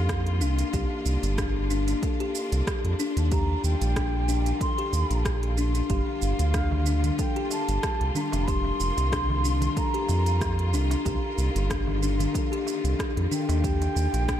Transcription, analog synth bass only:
0.00 0.43 F2 loud
0.41 0.64 C2 loud
0.73 0.85 C2 loud
1.06 1.17 C2 medium
1.23 1.95 G1 loud
2.52 2.62 C2 loud
2.84 2.94 F2 medium
3.17 3.56 D#2 medium
3.64 3.76 D#2 medium
3.81 4.53 A#1 loud
4.93 5.05 D#2 loud
5.10 5.82 A#1 loud
5.90 6.01 G1 loud
6.22 6.34 G1 medium
6.39 7.11 D2 loud
7.69 7.78 G1 loud
8.01 8.11 C2 medium
8.33 8.72 F1 medium
8.80 8.92 F1 medium
8.97 9.69 C2 loud
10.09 10.75 F2 loud
10.73 10.96 C2 loud
11.06 11.18 C2 loud
11.38 11.50 C2 medium
11.55 12.27 G1 loud
12.84 12.94 C2 loud
13.17 13.27 F2 medium
13.49 13.88 D#2 medium
13.96 14.08 D#2 medium
14.14 14.39 A#1 loud

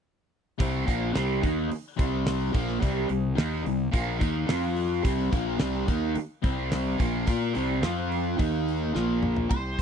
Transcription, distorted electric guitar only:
0.58 0.85 C3 medium
0.58 0.86 G3 medium
0.58 0.86 C4 medium
0.86 1.12 A#2 medium
0.86 1.13 F3 medium
0.86 1.13 A#3 medium
1.13 1.41 C3 medium
1.13 1.41 G3 medium
1.13 1.41 C4 medium
1.41 1.68 D#3 medium
1.41 1.69 A#3 medium
1.41 1.69 D#4 loud
1.69 muted distorted electric guitar stroke medium
1.97 2.52 C3 loud
1.97 2.53 G3 loud
1.97 2.53 C4 loud
2.52 2.79 A#2 medium
2.52 2.80 F3 medium
2.52 2.80 A#3 medium
2.79 3.07 C3 medium
2.79 3.07 G3 medium
2.79 3.08 C4 medium
3.08 3.31 C3 medium
3.08 3.31 G3 medium
3.35 3.63 D#3 medium
3.35 3.63 A#3 medium
3.35 3.64 D#4 medium
3.63 3.87 C3 medium
3.63 3.87 G3 medium
3.91 4.19 A#2 loud
3.91 4.20 F3 loud
3.91 4.19 A#3 loud
4.20 4.47 D#3 medium
4.20 4.48 A#3 loud
4.20 4.48 D#4 loud
4.48 5.03 F3 medium
4.48 5.03 C4 medium
4.48 5.04 F4 loud
5.04 5.31 C3 medium
5.04 5.32 G3 medium
5.04 5.32 C4 medium
5.32 5.57 A#2 medium
5.32 5.58 F3 medium
5.32 5.59 A#3 medium
5.58 5.86 C3 medium
5.58 5.87 G3 medium
5.58 5.87 C4 loud
5.87 6.15 D#3 medium
5.87 6.15 A#3 loud
5.87 6.15 D#4 medium
6.15 muted distorted electric guitar stroke medium
6.42 6.98 C3 loud
6.42 6.98 G3 medium
6.42 6.99 C4 loud
6.99 7.27 A#2 medium
6.99 7.26 F3 medium
6.99 7.26 A#3 loud
7.27 7.54 A#3 medium
7.27 7.55 F4 medium
7.27 7.55 A#4 medium
7.54 7.82 C3 medium
7.54 7.82 G3 medium
7.54 7.82 C4 medium
7.82 8.37 F3 medium
7.82 8.38 C4 medium
7.82 8.38 F4 medium
8.38 8.93 D#3 medium
8.38 8.94 A#3 loud
8.38 8.94 D#4 loud
8.94 9.49 A#2 medium
8.94 9.50 F3 loud
8.94 9.50 A#3 loud

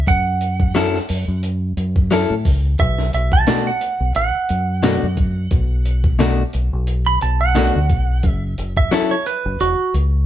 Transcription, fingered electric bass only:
0.07 0.98 F#2 medium
1.10 1.26 F#2 medium
1.28 1.72 F#2 medium
1.77 2.24 F#2 medium
2.30 2.44 A2 medium
2.45 2.76 C#2 medium
2.79 3.10 B1 loud
3.14 3.44 B1 medium
4.00 4.14 B1 medium
4.16 4.32 A1 medium
4.35 muted fingered electric bass stroke soft
4.50 4.97 F#2 loud
5.03 5.47 F#2 medium
5.51 6.42 B1 medium
6.54 6.71 B1 medium
6.73 7.17 B1 medium
7.22 7.69 B1 medium
7.75 7.89 D2 medium
7.90 8.20 B1 medium
8.24 8.54 F#1 loud
8.59 8.89 F#1 medium
9.45 9.59 F#1 medium
9.61 9.77 E1 medium
9.94 10.25 C#2 medium

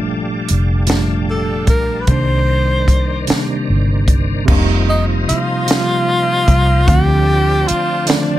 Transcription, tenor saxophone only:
1.30 1.66 A4 medium
1.69 2.03 A#4 loud
2.01 2.10 B4 medium
2.08 3.28 C5 loud
4.89 5.05 D#4 medium
5.29 6.90 F4 loud
6.88 7.69 G4 loud
7.68 8.10 F4 loud
8.08 8.39 D4 medium

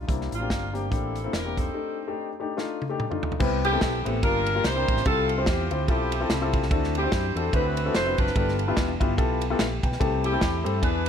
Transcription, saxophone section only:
0.33 1.12 A#3 medium
0.33 0.90 D4 medium
0.33 0.72 F4 medium
0.74 0.92 G4 medium
0.91 1.71 D4 medium
0.91 1.71 E4 medium
0.91 1.33 A4 medium
1.34 1.57 A#4 medium
1.58 2.37 C4 medium
1.58 2.37 D#4 medium
1.58 1.99 A4 medium
3.65 4.20 B3 medium
3.65 4.20 E4 medium
3.65 4.03 G4 loud
4.06 4.24 A4 loud
4.24 4.62 D4 medium
4.24 4.62 F4 medium
4.24 4.65 A#4 loud
4.65 5.03 E4 medium
4.65 5.04 G4 medium
4.65 5.06 C5 loud
5.06 5.47 E4 medium
5.06 5.85 F4 medium
5.06 5.44 A4 loud
5.48 5.89 E4 medium
5.48 5.89 G4 medium
5.90 6.68 E4 medium
5.90 6.50 G4 medium
6.96 7.74 C4 medium
6.96 7.53 E4 medium
6.96 7.34 G4 medium
7.37 7.54 A4 medium
7.55 8.32 E4 medium
7.55 8.33 F#4 medium
7.55 7.92 B4 loud
7.95 8.17 C5 loud
8.19 8.97 D4 medium
8.19 8.97 F4 medium
8.19 8.60 B4 loud
10.24 10.79 E4 medium
10.24 10.63 G4 medium
10.65 10.83 A4 medium
10.82 11.08 D4 medium
10.82 11.08 G#4 medium
10.82 11.08 B4 loud

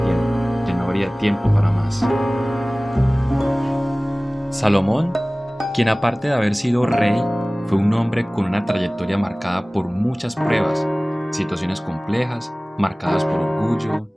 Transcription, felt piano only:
0.00 0.97 A#2 medium
0.00 0.98 A#3 medium
0.00 0.99 C4 medium
0.00 1.00 C#4 medium
0.00 1.01 G#4 medium
2.02 2.88 A#2 medium
2.02 2.89 A#3 medium
2.02 2.90 C4 medium
2.08 2.91 C#4 medium
2.08 2.92 G#4 medium
3.30 6.83 C#3 medium
3.30 6.85 C#4 medium
3.39 6.87 D#4 medium
3.39 6.89 F4 soft
3.46 6.91 C#5 medium
6.83 10.36 A#2 medium
6.83 10.38 F3 soft
6.89 10.39 C#4 medium
6.89 10.39 D#4 medium
6.95 10.42 G#4 medium
6.95 10.44 C5 medium
10.37 13.01 D#3 medium
10.37 13.03 D#4 medium
10.45 13.05 F4 medium
10.45 13.07 G4 medium
10.53 13.09 C#5 medium
13.06 13.88 D#3 medium
13.06 13.92 D#4 medium
13.06 13.97 F4 medium
13.11 13.96 G4 medium
13.11 13.99 C#5 medium
13.89 14.00 D#3 medium
13.94 14.00 D#4 medium

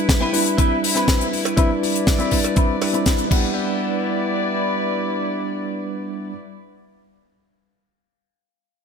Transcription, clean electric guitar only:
0.20 0.39 C4 medium
0.20 0.40 E4 medium
0.20 0.40 B4 medium
0.57 0.77 C4 medium
0.57 0.77 E4 medium
0.57 0.77 B4 medium
0.95 1.26 C4 medium
0.95 1.27 E4 medium
0.95 1.27 B4 medium
1.57 1.70 C4 loud
1.57 1.70 E4 medium
1.57 1.70 B4 loud
1.81 muted clean electric guitar stroke soft
2.18 2.38 C4 medium
2.18 2.38 E4 medium
2.18 2.39 B4 medium
2.56 2.75 C4 medium
2.56 2.75 E4 medium
2.56 2.76 B4 medium
2.93 3.24 C4 medium
2.93 3.25 E4 medium
2.93 3.25 B4 medium
3.27 6.29 D4 medium
3.27 6.33 E4 medium
3.35 6.37 G4 medium

